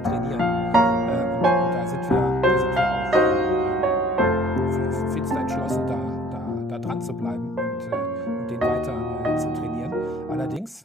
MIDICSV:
0, 0, Header, 1, 2, 480
1, 0, Start_track
1, 0, Key_signature, -5, "minor"
1, 0, Tempo, 684932
1, 34, Time_signature, 3, 2, 24, 8
1, 1954, Tempo, 704225
1, 2914, Tempo, 756620
1, 4354, Tempo, 726392
1, 5314, Tempo, 674157
1, 7197, End_track
2, 0, Start_track
2, 0, Title_t, "Grand piano"
2, 0, Program_c, 0, 0
2, 0, Control_c, 0, 64, 127
2, 32, Note_on_c, 0, 46, 61
2, 35, Note_on_c, 0, 34, 60
2, 44, Control_c, 0, 64, 0
2, 152, Control_c, 0, 64, 127
2, 276, Note_on_c, 0, 53, 54
2, 276, Note_on_c, 0, 77, 73
2, 509, Note_off_c, 0, 77, 0
2, 517, Note_on_c, 0, 58, 60
2, 519, Note_on_c, 0, 77, 71
2, 521, Note_on_c, 0, 73, 72
2, 521, Note_on_c, 0, 82, 102
2, 757, Note_on_c, 0, 61, 58
2, 977, Note_off_c, 0, 53, 0
2, 987, Note_on_c, 0, 53, 58
2, 995, Note_off_c, 0, 73, 0
2, 1006, Note_on_c, 0, 73, 71
2, 1007, Note_on_c, 0, 72, 67
2, 1010, Note_on_c, 0, 80, 87
2, 1016, Note_off_c, 0, 82, 0
2, 1213, Note_off_c, 0, 77, 0
2, 1448, Note_off_c, 0, 46, 0
2, 1449, Note_off_c, 0, 34, 0
2, 1449, Note_off_c, 0, 58, 0
2, 1452, Note_off_c, 0, 73, 0
2, 1453, Note_off_c, 0, 72, 0
2, 1454, Note_off_c, 0, 80, 0
2, 1455, Note_off_c, 0, 61, 0
2, 1456, Note_off_c, 0, 53, 0
2, 1474, Note_on_c, 0, 36, 66
2, 1477, Note_on_c, 0, 48, 68
2, 1485, Control_c, 0, 64, 0
2, 1598, Control_c, 0, 64, 127
2, 1706, Note_on_c, 0, 72, 93
2, 1713, Note_on_c, 0, 54, 62
2, 1932, Note_off_c, 0, 72, 0
2, 1937, Note_on_c, 0, 77, 94
2, 2185, Note_on_c, 0, 75, 102
2, 2187, Note_on_c, 0, 63, 62
2, 2188, Note_off_c, 0, 77, 0
2, 2199, Note_on_c, 0, 66, 80
2, 2202, Note_on_c, 0, 72, 74
2, 2418, Note_off_c, 0, 54, 0
2, 2429, Note_on_c, 0, 54, 46
2, 2664, Note_on_c, 0, 73, 80
2, 2681, Note_off_c, 0, 75, 0
2, 2885, Note_off_c, 0, 36, 0
2, 2886, Note_off_c, 0, 48, 0
2, 2890, Note_off_c, 0, 63, 0
2, 2891, Note_off_c, 0, 66, 0
2, 2892, Note_off_c, 0, 72, 0
2, 2899, Note_off_c, 0, 54, 0
2, 2903, Note_on_c, 0, 72, 80
2, 2908, Note_on_c, 0, 41, 60
2, 2909, Note_on_c, 0, 29, 58
2, 2914, Note_on_c, 0, 69, 56
2, 2918, Note_off_c, 0, 73, 0
2, 2921, Note_on_c, 0, 65, 60
2, 2922, Control_c, 0, 64, 0
2, 3043, Control_c, 0, 64, 127
2, 3144, Note_on_c, 0, 48, 53
2, 3382, Note_on_c, 0, 57, 46
2, 3617, Note_on_c, 0, 81, 57
2, 3620, Note_on_c, 0, 60, 44
2, 3732, Note_off_c, 0, 81, 0
2, 3743, Note_on_c, 0, 77, 49
2, 3837, Note_off_c, 0, 72, 0
2, 3842, Note_off_c, 0, 69, 0
2, 3845, Note_off_c, 0, 65, 0
2, 3858, Note_off_c, 0, 48, 0
2, 3858, Note_off_c, 0, 77, 0
2, 3868, Note_on_c, 0, 48, 45
2, 3871, Note_on_c, 0, 75, 51
2, 4325, Note_off_c, 0, 41, 0
2, 4326, Note_off_c, 0, 29, 0
2, 4329, Note_off_c, 0, 57, 0
2, 4330, Note_off_c, 0, 75, 0
2, 4332, Note_off_c, 0, 60, 0
2, 4339, Note_off_c, 0, 48, 0
2, 4354, Note_on_c, 0, 46, 46
2, 4362, Control_c, 0, 64, 0
2, 4489, Control_c, 0, 64, 127
2, 4609, Note_on_c, 0, 53, 37
2, 4848, Note_on_c, 0, 58, 39
2, 5086, Note_on_c, 0, 72, 55
2, 5316, Note_on_c, 0, 73, 74
2, 5323, Note_off_c, 0, 72, 0
2, 5323, Note_on_c, 0, 61, 39
2, 5535, Note_off_c, 0, 53, 0
2, 5550, Note_off_c, 0, 58, 0
2, 5560, Note_on_c, 0, 58, 37
2, 5773, Note_off_c, 0, 46, 0
2, 5792, Note_off_c, 0, 61, 0
2, 5795, Note_off_c, 0, 58, 0
2, 5806, Note_on_c, 0, 39, 44
2, 5808, Note_on_c, 0, 75, 91
2, 5809, Control_c, 0, 64, 0
2, 5816, Note_on_c, 0, 66, 58
2, 5817, Note_off_c, 0, 73, 0
2, 5949, Control_c, 0, 64, 127
2, 6049, Note_on_c, 0, 46, 42
2, 6250, Note_off_c, 0, 75, 0
2, 6261, Note_on_c, 0, 75, 78
2, 6272, Note_on_c, 0, 51, 49
2, 6484, Note_off_c, 0, 66, 0
2, 6739, Note_on_c, 0, 70, 57
2, 6749, Note_on_c, 0, 54, 43
2, 6753, Note_off_c, 0, 75, 0
2, 6965, Note_off_c, 0, 46, 0
2, 6990, Note_off_c, 0, 51, 0
2, 7001, Note_on_c, 0, 51, 42
2, 7082, Note_off_c, 0, 70, 0
2, 7197, Note_off_c, 0, 39, 0
2, 7197, Note_off_c, 0, 51, 0
2, 7197, Note_off_c, 0, 54, 0
2, 7197, End_track
0, 0, End_of_file